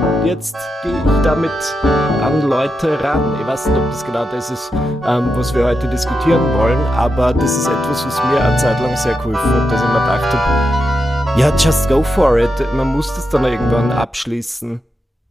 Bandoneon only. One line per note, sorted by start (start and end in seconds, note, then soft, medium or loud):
0.00 0.25 F#4 soft
0.00 0.24 G4 soft
0.00 0.24 C#5 medium
0.54 1.02 C#5 medium
0.54 1.02 E5 medium
0.54 0.90 G5 medium
0.94 0.99 A5 medium
1.07 2.06 G4 medium
1.07 2.06 A4 medium
1.07 1.46 E5 medium
1.45 2.06 D5 medium
1.45 1.85 G5 medium
1.84 2.48 C#5 medium
1.84 2.45 F#5 loud
2.50 3.10 G4 medium
2.50 3.10 C#5 soft
2.50 2.86 E5 medium
2.88 4.68 F#4 soft
2.88 4.69 A4 medium
2.88 4.68 D5 medium
4.75 4.87 D5 medium
5.01 5.51 F#4 soft
5.01 5.50 C#5 medium
5.53 6.27 F#4 soft
5.53 6.07 C#5 medium
6.05 7.06 E4 medium
6.05 6.57 G4 medium
6.05 6.59 C5 medium
6.58 7.32 G4 medium
6.58 7.06 D5 medium
7.11 7.34 E5 medium
7.38 7.64 B4 medium
7.38 8.15 D5 medium
7.38 7.49 G5 medium
7.64 8.37 G4 medium
7.64 8.37 B4 medium
7.64 8.11 E5 medium
8.16 9.15 D5 medium
8.16 9.15 F#5 medium
8.16 9.15 A5 loud
9.20 9.25 D5 medium
9.33 10.32 G4 medium
9.33 9.69 B4 medium
9.33 9.72 E5 loud
9.70 10.21 B4 medium
9.70 10.44 D5 medium
9.70 10.18 F#5 loud
10.22 11.22 B4 medium
10.22 11.22 F5 medium
10.22 10.70 G#5 loud
10.72 10.80 B5 medium
10.80 10.87 C#6 medium
10.87 11.27 B5 loud
11.26 12.26 C#5 medium
11.26 12.26 E5 medium
11.26 11.74 A#5 medium
12.05 12.34 F#5 medium
12.35 12.42 E5 medium
12.41 13.43 A#4 medium
12.41 12.82 D5 medium
12.81 12.93 E5 medium
13.08 13.20 D5 medium
13.34 13.87 F#4 soft
13.34 13.87 A4 soft
13.34 13.87 C#5 medium
13.88 14.05 F#4 medium
13.88 14.05 A4 medium
13.88 14.05 C#5 medium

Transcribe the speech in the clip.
jetzt gehe ich damit an Leute ran. Ich weiß nicht, ob das genau das ist, ähm, was wir heute diskutieren wollen, aber das ist etwas, was mir eine Zeit lang sehr geholfen hat, dass ich mir gedacht habe, ja, just go for it. Man muss das dann irgendwann abschließen.